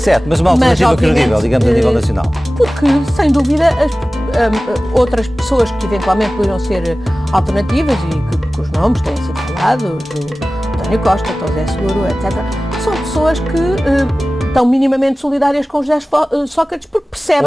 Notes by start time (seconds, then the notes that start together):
Already playing: A1 A3 B3 C4 A4 B4, downlifter
0.04 cross-stick
0.14 closed hi-hat
0.35 D2 D3, kick, closed hi-hat
0.56 D3, closed hi-hat
0.67 D2, kick
0.77 C4, closed hi-hat
0.98 D2 D5, kick, closed hi-hat
1.19 D3, clap, closed hi-hat
1.40 A2, kick, closed hi-hat
1.61 D2, kick, closed hi-hat
1.71 cross-stick
1.82 closed hi-hat
2.03 D2 D3, kick, closed hi-hat
2.24 D2 D3, kick, closed hi-hat
2.34 clap, closed hi-hat
2.44 C4, closed hi-hat
2.65 D5, clap, closed hi-hat, open hi-hat
2.76 closed hi-hat
2.87 D3, clap
3.08 D2, kick, closed hi-hat
3.29 closed hi-hat
3.34 closed hi-hat
3.39 cross-stick, closed hi-hat
3.45 closed hi-hat
3.50 closed hi-hat
3.57 cross-stick, closed hi-hat
3.64 closed hi-hat
3.71 A1 B4, kick, closed hi-hat
3.92 A3, closed hi-hat
4.02 A1, kick
4.13 C4, closed hi-hat
4.34 A1 A4, kick, closed hi-hat
4.54 B3, clap, closed hi-hat
4.76 A1, kick, closed hi-hat
4.97 A1, kick, closed hi-hat
5.07 cross-stick
5.18 closed hi-hat
5.39 A1 B4, kick, closed hi-hat
5.59 A1 A3, kick, closed hi-hat
5.81 C4, closed hi-hat
6.02 A4, clap, closed hi-hat
6.23 B3, clap
6.43 A1, kick, closed hi-hat
6.64 closed hi-hat
6.75 cross-stick
6.85 closed hi-hat
7.06 D2 D3, kick, closed hi-hat
7.27 D3, closed hi-hat
7.38 D2, kick
7.48 C4, closed hi-hat
7.69 D2 D5, kick, closed hi-hat
7.90 D3, clap, closed hi-hat
8.11 A2, kick, closed hi-hat
8.32 D2, kick, closed hi-hat
8.43 cross-stick
8.53 closed hi-hat
8.74 D2 D3, kick, closed hi-hat
8.95 D2 D3, kick, closed hi-hat
9.06 clap, closed hi-hat
9.16 C4, closed hi-hat
9.36 D5, clap, closed hi-hat, open hi-hat
9.48 closed hi-hat
9.58 D3, clap
9.79 closed hi-hat
10.00 closed hi-hat
10.05 closed hi-hat
10.11 cross-stick, closed hi-hat
10.16 closed hi-hat
10.21 closed hi-hat
10.28 cross-stick, closed hi-hat
10.35 closed hi-hat
10.41 A1 A2 C3 A3 E4 B4 E5, kick, closed hi-hat
10.63 A3, closed hi-hat
10.74 A1, kick
10.83 E3 C4, closed hi-hat
11.05 A1 A3 A4, kick, closed hi-hat
11.26 B3 A5, clap, closed hi-hat
11.47 A1 A3, kick, closed hi-hat
11.68 A1 E3 G5, kick, closed hi-hat
11.78 cross-stick
11.89 C3 A5, closed hi-hat
12.09 A1 A2 B4, kick, closed hi-hat
12.31 A1 A3, kick, closed hi-hat
12.52 E3 C4, closed hi-hat
12.73 A3 A4, clap, closed hi-hat
12.94 B3, clap
13.15 A1 A3, kick, closed hi-hat
13.36 E3, closed hi-hat
13.46 cross-stick
13.57 C3, closed hi-hat
13.78 D2 D3 F4 C5 D5, kick, closed hi-hat
13.99 D3, closed hi-hat
14.09 D2, kick
14.19 A3 C4, closed hi-hat
14.41 D2 C4 D5, kick, closed hi-hat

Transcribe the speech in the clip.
Certo, mas uma alternativa mas, credível, digamos, a nível eh, nacional. Porque, sem dúvida, as, um, outras pessoas que eventualmente poderiam ser alternativas e que, que os nomes têm sido falados, o António Costa, José Seguro, etc., são pessoas que uh, estão minimamente solidárias com José eh, Sócrates porque percebem...